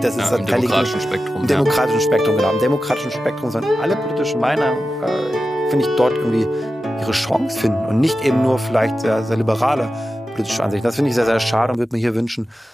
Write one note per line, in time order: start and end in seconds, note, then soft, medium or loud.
0.00 0.18 A2 medium
0.00 0.90 C#4 soft
0.00 0.90 E4 soft
0.00 0.69 A4 soft
0.19 0.90 A2 medium
0.69 1.43 F#4 medium
0.93 1.67 D3 medium
1.44 1.65 F#4 soft
1.65 2.41 D3 medium
1.65 2.90 A4 medium
2.18 2.39 D5 medium
2.39 3.13 D3 medium
2.39 2.89 C5 medium
2.90 4.37 D5 medium
3.14 3.85 D3 medium
3.62 4.55 A4 medium
3.90 4.61 D3 medium
3.90 4.40 A3 medium
4.40 6.61 A3 soft
4.57 4.73 A4 medium
4.62 5.34 D3 medium
5.07 5.81 F#4 medium
5.33 6.09 D3 medium
5.33 6.58 A4 medium
5.83 8.04 F#4 medium
6.10 6.80 D3 medium
6.62 6.84 A3 soft
6.84 7.56 A2 medium
6.84 8.80 C#4 medium
7.33 8.30 E4 soft
7.56 8.30 A2 medium
8.08 9.75 A4 medium
8.30 9.02 A2 medium
8.30 9.53 E4 soft
8.82 9.75 C#4 soft
9.04 9.74 A2 medium
9.53 10.27 E4 soft
9.76 10.48 A2 medium
9.76 11.72 C#4 medium
10.27 11.21 G4 soft
10.49 11.20 A2 medium
10.99 11.75 A4 soft
11.21 11.75 A2 medium
11.21 11.75 G4 soft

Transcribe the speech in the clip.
Das ist ja, im demokratischen Spektrum. Im demokratischen ja. Spektrum, genau. Im demokratischen Spektrum sollen alle politischen Meinungen, äh, finde ich, dort irgendwie ihre Chance finden und nicht eben nur vielleicht sehr, sehr liberale politische Ansichten. Das finde ich sehr, sehr schade und würde mir hier wünschen,